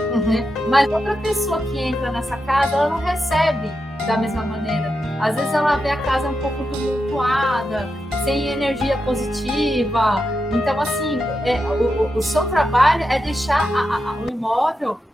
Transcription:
Already playing: D#2 G#2 G#3 C4 D#4 G#4 D#5
0.22 C2 D#4
0.55 C#2 G#4 C5
0.90 C4
1.24 G#3, tambourine
1.59 C2 F4
1.93 C5
2.28 C#2 C4
2.62 F2 G#3 F5, tambourine
2.97 C#2 F4
3.31 D#2 D#3 F4 D#5
3.66 A#3
3.99 G3 F5, tambourine
4.34 D#2 D#4
4.69 D#3 F5
5.02 A#2 A#3
5.36 G3 D#5, tambourine
5.72 C#2 C#3
5.99 C#5
6.04 C#2 C#3 G#4 C5
6.41 C4
6.74 G#3, tambourine
7.08 D#2 F4
7.42 C5
7.77 F2 C4
8.11 C2 G#3 F5, tambourine
8.45 G1 F4
8.80 G#1 G#2 G#4 G#5
9.14 C4
9.48 G#3 G#5, tambourine
9.82 G#1 D#4
10.17 G#2 F5
10.51 D#2 C4 D#5
10.85 G#3 D#5, tambourine
11.19 C2 D#4 F5
11.53 C#2 G#4
11.88 C4
12.22 G#3, tambourine
12.57 C2 F4
13.25 C#2 C4
13.59 F2 G#3 G#5, tambourine
13.94 C#2 F4

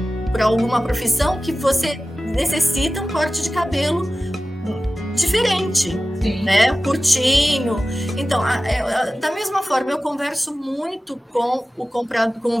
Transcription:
Already playing: B1 B2 F#3 B3 D4 F#4
0.27 B1 F#4, kick
0.58 F#3 B3 D4 F#4 A4, cross-stick
0.89 B3 D4 F#4, kick
1.21 E2 B2 E3 G#3 B3 E4 G#4, kick
1.71 E2
1.83 E3 G#3 B3 E4, cross-stick
2.18 E4
2.34 kick
2.46 E2 B2 E3 G#3 B3 E4 G#4
2.77 E2, kick
3.08 E3 G#3 B3 E4 G#4, cross-stick
3.40 E3 G#3 B3 E4
3.71 F#2 F#3 G#3 C#4 F#4, shaker
4.03 shaker
4.20 F#2
4.33 F#3 C#4 F#4, cross-stick, shaker
4.65 A4, shaker
4.84 kick
4.96 F#3 G#3 C#4 F#4 G#4, shaker
5.27 F#2, kick, shaker
5.58 F#3 G#3 C#4 F#4, cross-stick, shaker
5.89 F#2 A3 D4 F#4, cross-stick, shaker
6.21 F#3 A3 D4 F#4 A4, kick, shaker
6.52 A3 D4 F#4, shaker
6.71 F#2
6.83 F#3 A3 D4 F#4, cross-stick, shaker
7.15 A4, shaker
7.34 kick, shaker
7.46 F#3 A3 D4 F#4 D5, shaker
7.77 F#2 B4, kick, shaker
8.08 F#3 A3 D4 F#4, cross-stick, shaker
8.39 A3 D4 F#4 A4, cross-stick, shaker
8.71 B4, kick, crash
9.22 G#4
9.67 F#4

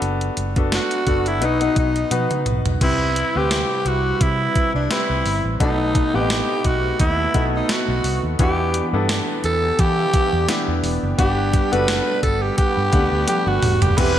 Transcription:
Already playing: B3 D4 F#4 A4
0.02 F#1, closed hi-hat
0.21 closed hi-hat
0.37 F#1, closed hi-hat
0.56 B3 D4 F#4 A4, kick, closed hi-hat
0.72 F#4, snare, closed hi-hat
0.91 closed hi-hat
1.07 F#1 B3 D4 F#4 A4, kick, closed hi-hat
1.26 E4, closed hi-hat
1.41 B1 B2 B3 D#4 F#4 B4, closed hi-hat
1.61 B3 D#4 F#4 B4, closed hi-hat
1.76 B1 D#4, kick, closed hi-hat
1.96 closed hi-hat
2.11 B2 B3 D#4 F#4 B4, closed hi-hat, high tom
2.31 closed hi-hat, mid tom
2.46 B1, closed hi-hat, mid tom
2.65 B1, closed hi-hat, floor tom
2.81 C2 C3 G3 C4 E4 G4 B4, kick, closed hi-hat, crash
3.16 closed hi-hat
3.36 D2 G3 C4 E4 G4 B4
3.51 snare, closed hi-hat
3.85 C2 F#4, closed hi-hat
4.21 C3 E4, kick, closed hi-hat
4.55 kick, closed hi-hat
4.75 C2 D4
4.91 C4 E4 G4 B4, snare, closed hi-hat
5.10 C2
5.25 G1, open hi-hat
5.44 A1
5.60 B1 B2 A3 B3 D#4 F#4 A4 D#5, kick, closed hi-hat
5.95 kick, closed hi-hat
6.14 A1 B3 C4 G4 B4 F#5
6.21 D#4
6.30 snare, closed hi-hat
6.64 B1 F#4, kick, closed hi-hat
7.00 D#2 E4, kick, closed hi-hat
7.34 B1 B3 D#4 F#4 A4, kick, closed hi-hat
7.56 D#4
7.69 F#4, snare, closed hi-hat
7.88 B1
8.04 C2, open hi-hat
8.23 D#2
8.39 E2 E3 B3 D4 E4 G4, kick, closed hi-hat
8.74 closed hi-hat
8.93 G2 B3 D4 E4 A4
9.09 snare, closed hi-hat
9.44 E2 A4, closed hi-hat
9.79 E3 G4, kick, closed hi-hat
10.14 kick, closed hi-hat
10.33 E2
10.49 B3 D4 E4 G4, snare, closed hi-hat
10.68 E2
10.83 E1, open hi-hat
11.03 F#1
11.18 G1 G3 B3 D4 G4 B4 F#5, kick, closed hi-hat
11.53 kick, closed hi-hat
11.72 F#1 B3 D4 F#4 A4 B4, closed hi-hat
11.88 snare, closed hi-hat
12.23 G1 A4, kick, closed hi-hat
12.41 G4
12.57 G4, kick, closed hi-hat
12.77 G2
12.92 D2 A3 D4 G4 F#5, kick, closed hi-hat
12.99 B3
13.12 D2
13.28 G4 G5, closed hi-hat, high tom
13.46 G1 F#4 F#5
13.62 E1, mid tom, open hi-hat
13.82 F#1 G4 G5, closed hi-hat, floor tom
13.97 E1 E3 B3 C4 D4 E4 G4 B4 B5, kick, closed hi-hat, crash

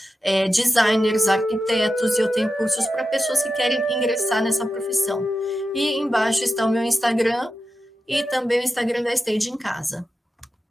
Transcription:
0.84 A4
1.62 B4
2.45 D5
2.78 G5
2.86 E5
3.17 D5
4.19 G4
8.12 D5
8.26 D5

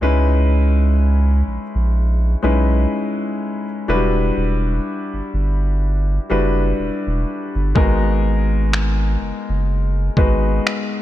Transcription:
0.01 C#2 G#3 C#4 D#4 E4 B4
1.47 A#1
1.75 A#1
2.42 B1 G#3 C#4 D#4 E4 B4
3.88 E1 F#3 D4 E4 F#4 B4
3.94 G3
4.37 E1
5.14 G1
5.34 G1
6.30 F#1 G3 D4 E4 F#4 B4
6.79 E1
7.07 E1
7.55 G1
7.75 G#1 G#3 B3 D#4 F#4 A#4, kick
8.73 finger snap
9.21 F#1
9.49 F#1
10.17 G#1 G#3 B3 D#4 F#4 B4, kick
10.67 finger snap

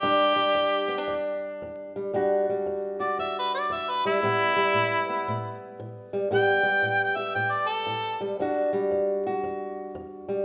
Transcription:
Already playing: G4
0.03 E2 G3 D4
0.36 G3
0.55 E2
0.88 B3
0.98 D4
1.08 E2
1.62 E2
1.96 G3
2.13 E2 G3 D4 F#4
2.50 G3
2.66 E2
3.00 F#4 D5
3.19 E2 E5
3.39 B4
3.54 D5
3.70 E2 E5
3.90 B4
4.05 G3 E4
4.23 A2 G3 B3
4.56 G3
4.74 A2
5.09 B3
5.28 A2
5.80 A2
6.13 G3
6.31 A2 G3 B3 G4
6.35 G5
6.63 G3
6.82 A2
7.04 G5
7.16 G4 E5
7.35 A2 G5
7.52 D5
7.67 A4
7.86 A2
8.21 G3
8.39 E2 G3 D4 F#4
8.73 G3
8.91 E2
9.27 F#4
9.43 E2
9.95 E2
10.29 G3

